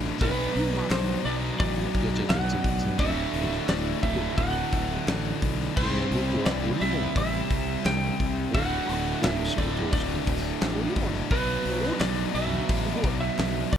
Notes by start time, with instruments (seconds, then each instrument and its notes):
Already playing: fingered electric bass A1, distorted electric guitar D2 A2 D3 A3 F#4, overdriven electric guitar D2 A2 D3, tonewheel organ A3 F#4 D5
0.05 snare
0.20 fingered electric bass B1, distorted electric guitar B2 F#3 B3 D4 F#4, overdriven electric guitar B2 F#3 B3, tonewheel organ C4 G4 D#5, electric slide guitar B4, kick, open hi-hat
0.24 distorted electric guitar B4
0.44 tonewheel organ D4 F#4 D5
0.56 fingered electric bass B1, open hi-hat
0.74 snare
0.90 fingered electric bass B1, electric slide guitar C5, snare, clap, open hi-hat
1.25 fingered electric bass B1, overdriven electric guitar B2 F#3 B3, electric slide guitar D5, open hi-hat
1.59 fingered electric bass A1, electric slide guitar D5, kick, open hi-hat
1.94 fingered electric bass B1, kick, open hi-hat
2.29 fingered electric bass B1, electric slide guitar F#5, snare, clap, open hi-hat
2.64 fingered electric bass B1, kick, open hi-hat
2.98 fingered electric bass D1, distorted electric guitar D2 A2 D3 A3, overdriven electric guitar D2 A2 D3, tonewheel organ A3 F#4 D5, electric slide guitar E5, kick, open hi-hat
3.02 distorted electric guitar F#4
3.33 fingered electric bass D1, open hi-hat
3.51 snare
3.68 fingered electric bass D1, electric slide guitar D5, snare, clap, open hi-hat
4.03 fingered electric bass D1, overdriven electric guitar D2 A2 D3, electric slide guitar E5, kick, open hi-hat
4.38 fingered electric bass D1, electric slide guitar F#5, kick, open hi-hat
4.73 fingered electric bass D1, kick, open hi-hat
5.07 fingered electric bass A1, snare, clap, open hi-hat
5.42 fingered electric bass B1, kick, open hi-hat
5.61 snare
5.76 fingered electric bass C2, distorted electric guitar C3 G3 C4 E4 G4, overdriven electric guitar C3 G3 C4, tonewheel organ C4 G4 E5, electric slide guitar C5, kick, crash
5.80 distorted electric guitar C5
6.11 fingered electric bass C2, open hi-hat
6.30 snare
6.46 fingered electric bass C2, electric slide guitar D5, snare, clap, open hi-hat
6.81 fingered electric bass C2, overdriven electric guitar C3 G3 C4, electric slide guitar E5, open hi-hat
7.16 fingered electric bass A1, electric slide guitar E5, kick, open hi-hat
7.50 fingered electric bass C2, kick, open hi-hat
7.85 fingered electric bass C2, electric slide guitar G5, snare, clap, open hi-hat
8.20 fingered electric bass C2, kick, open hi-hat
8.53 fingered electric bass D1, distorted electric guitar D2 A2 D3 A3 F#4, overdriven electric guitar D2 A2, tonewheel organ A3 F#4 D5, electric slide guitar F#5, kick, open hi-hat
8.57 overdriven electric guitar D3
8.89 fingered electric bass D1, open hi-hat
9.23 fingered electric bass D1, electric slide guitar E5, snare, clap, open hi-hat
9.58 fingered electric bass D1, overdriven electric guitar D2 A2 D3, electric slide guitar D5, kick, open hi-hat
9.93 fingered electric bass D1, electric slide guitar D5, kick, open hi-hat
10.27 fingered electric bass D1, kick, open hi-hat
10.61 fingered electric bass A1, snare, clap, open hi-hat
10.96 fingered electric bass F#1, kick, open hi-hat
11.14 snare
11.30 fingered electric bass B1, distorted electric guitar B2 F#3 B3 D4 F#4, overdriven electric guitar B2 F#3, tonewheel organ B3 F#4 D5, electric slide guitar B4, kick, open hi-hat
11.34 overdriven electric guitar B3, distorted electric guitar B4
11.65 fingered electric bass B1, open hi-hat
11.84 snare
12.00 fingered electric bass B1, electric slide guitar D5, snare, clap, open hi-hat
12.35 fingered electric bass B1, overdriven electric guitar B2 F#3 B3, electric slide guitar E5, open hi-hat
12.69 fingered electric bass A1, kick, open hi-hat
12.99 electric slide guitar D5
13.04 fingered electric bass B1, kick, open hi-hat
13.21 electric slide guitar E5
13.39 fingered electric bass B1, snare, clap, open hi-hat
13.73 fingered electric bass C2, electric slide guitar D5, kick, open hi-hat